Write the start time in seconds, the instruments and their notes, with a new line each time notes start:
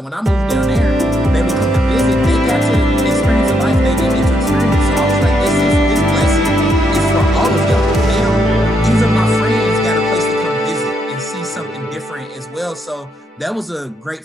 0.26 upright piano G3, string section A3, kick, riser, shaker
0.42 string section G4
0.50 double bass section A1, upright piano C4, shaker
0.58 string section D4
0.63 shaker
0.75 upright piano G3, cello D4, kick, shaker
1.00 double bass section A1, upright piano E4, string section B4, shaker
1.12 shaker
1.25 upright piano G3, cello C4, kick, shaker
1.49 double bass section G1, upright piano C4, shaker
1.62 shaker
1.74 upright piano G3, kick, shaker
1.99 double bass section A1, upright piano C4, shaker
2.12 shaker
2.24 upright piano G3, cello E4, kick, shaker
2.49 double bass section A1, cello D4, upright piano E4, shaker
2.61 shaker
2.73 upright piano G3, kick, shaker
2.98 double bass section A1, upright piano C4, shaker
3.11 shaker
3.23 upright piano G3, cello C4, kick, shaker
3.48 double bass section G1, upright piano C4, shaker
3.60 shaker
3.73 upright piano G3, kick, shaker
3.98 double bass section A1, upright piano E4, shaker
4.10 shaker
4.23 upright piano G3, kick, shaker
4.47 double bass section G1, upright piano D4, shaker
4.60 shaker
4.72 upright piano G3, cello D4, kick, shaker
4.97 double bass section G1, upright piano D4, shaker
5.09 shaker
5.22 upright piano G3, cello B3, kick, shaker
5.46 double bass section G1, cello D4, upright piano E4, shaker
5.59 shaker
5.71 upright piano G3, kick, shaker
5.96 double bass section G1, upright piano D4, cello E4, shaker
6.08 shaker
6.21 upright piano G3, kick, shaker
6.45 double bass section G1, upright piano D4, shaker
6.58 shaker
6.70 upright piano G3, kick, shaker
6.95 double bass section G1, upright piano E4, shaker
7.08 shaker
7.20 upright piano G3, kick, shaker
7.45 double bass section G1, upright piano G3, shaker
7.57 shaker
7.70 upright piano B4, kick, shaker
7.94 double bass section A1, upright piano G3, string section A3, cello A4, kick, crash
8.03 string section D4
8.35 string section G4
8.43 string section B4